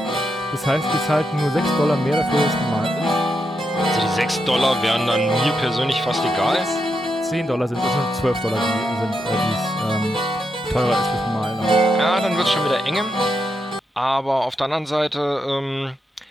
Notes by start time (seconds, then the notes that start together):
0.05 B2 G3 B3
0.10 D4 D5
0.15 G4 B4
0.64 C#5
0.81 B2 G3 B3
0.90 D4 G4 B4
1.38 G4
1.55 D#2 F#3
1.64 B3 D#4 F#4
2.12 F#5
2.28 D#2 F#3 A3
2.33 B3 F#5
2.38 B4 D#5
2.84 E5
3.01 E2 E3 G3
3.05 B3 D5
3.59 C5
3.74 F#2 D#3 A3
3.79 B3 B4
3.84 D#4 F#4
4.35 A4
4.52 G2 E3 G3
4.57 B3 B4
4.73 D5
4.85 E5
4.98 D5
5.10 C5
5.27 B2 D#3 A3
5.32 B3 B4
5.37 D#4 F#4
5.91 F#4
6.09 E2 E3 G3
6.15 B3 E4
6.25 F#4
6.34 E4
6.42 F#4
6.50 E4
6.59 F#4
6.67 E4
6.75 F#4
6.84 E4
6.93 F#4
7.03 E4
7.75 B2 F#3
7.82 B3 D4 F#4
8.35 F#5
8.48 D5
8.54 C#3 A#3 C#4
8.61 A#4 C#5 E5
9.13 D#5
9.26 B4
9.30 D3 F#3 B3
9.39 D5
9.51 E5
9.64 C#5
9.77 D5
9.90 C#5
10.02 A4
10.14 D4 F#4 B4
10.40 C#5
10.54 B4
10.65 A4
10.77 F#4
10.84 G2 D3
10.91 B3 D4 G4
11.43 G5
11.60 A2 F#3 C4
11.68 A4 C5 F#5
12.18 E5
12.31 C#5
12.37 B2 G3 B3
12.41 D4 D5
12.46 G4 B4
12.95 C#5
13.12 B2 G3 B3
13.20 D4 G4 B4
13.72 G4